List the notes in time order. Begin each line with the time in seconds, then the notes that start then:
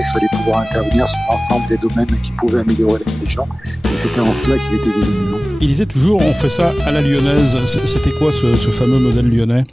Already playing: C#2 G5
0.13 snare, ride
0.32 A1, snare, ride
0.54 E5
0.71 C#2, snare, ride
0.91 G#1, kick, snare, ride
1.14 G5
1.30 E1 G#5, snare, ride
1.49 B1, snare, ride
1.89 C#2, snare, ride
2.09 B1, kick, snare, ride
2.47 F#2, snare, ride
2.67 D#2, snare
2.88 snare
3.06 D#2, snare
3.26 E1, kick, snare, closed hi-hat
3.64 E1, snare, closed hi-hat
3.84 A1 G#4 B4, kick, snare, closed hi-hat
4.03 E4 G#4
4.23 B1 D4 F#4, snare, closed hi-hat
4.43 C#2 G#4, kick, snare, closed hi-hat
4.83 snare, closed hi-hat
5.02 A1, kick, snare, closed hi-hat
5.41 C#2, snare, closed hi-hat
5.60 G#1, kick, snare, closed hi-hat
5.99 E1, snare, closed hi-hat
6.19 B1 E5, kick, snare, closed hi-hat
6.41 B4
6.58 C#2 G4, snare, closed hi-hat
6.77 D2 E5, kick, snare, closed hi-hat
7.00 B4
7.16 B1 G4, snare, closed hi-hat
7.36 G#1 E5, kick, snare, closed hi-hat
7.59 B4
7.75 G#1 G4, snare, closed hi-hat
7.95 E1 G#4, kick, snare, closed hi-hat
8.33 E1, snare, closed hi-hat
8.53 A1, kick, snare, closed hi-hat
8.92 B1, snare, closed hi-hat
9.12 C#2, kick, snare, closed hi-hat